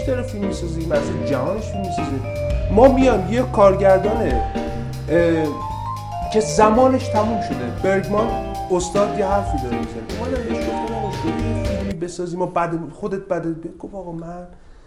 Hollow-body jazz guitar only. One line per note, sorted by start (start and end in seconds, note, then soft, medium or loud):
0.42 0.52 G3 medium
0.42 0.52 A#3 medium
0.42 0.53 D#4 medium
0.94 1.28 G3 medium
0.94 1.28 A#3 medium
0.94 1.29 D#4 medium
1.98 2.07 F3 medium
1.98 2.07 C4 medium
1.98 2.07 D#4 medium
1.98 2.08 G#4 medium
3.01 3.10 F#3 medium
3.01 3.10 C4 medium
3.01 3.11 D#4 medium
3.01 3.11 A4 medium
4.04 4.13 G3 medium
4.04 4.14 A#3 medium
4.04 4.14 D#4 medium
4.55 4.65 G3 medium
4.55 4.65 A#3 medium
4.55 4.66 D#4 medium
6.62 6.72 F3 medium
6.62 6.72 B3 medium
6.62 6.72 D4 medium
7.51 7.77 F3 medium
7.51 7.77 B3 medium
7.51 7.77 D4 medium
8.17 8.52 G3 medium
8.17 8.52 C#4 medium
8.17 8.52 E4 medium
8.95 9.05 D3 medium
8.95 9.05 G#3 medium
8.95 9.05 C4 medium
8.95 9.05 F4 medium
9.72 9.82 A#3 medium
9.72 9.82 D#4 medium
9.72 9.83 G4 medium
10.50 10.85 A#3 medium
10.50 10.85 D#4 medium
10.50 10.85 G4 medium
11.27 11.62 A#3 medium
11.27 11.62 D#4 medium
11.27 11.62 G4 medium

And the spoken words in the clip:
داره فیلم می‌سازه این بر اساس جهانش فیلم می‌سازه. ما میام یه کارگردان که زمانش تموم شده. برگمان استاد یه حرفی داره می‌زنه. اومدن بهش گفتن آقا شده یه فیلمی بسازیم و بعد خودت بعد گفت آقا من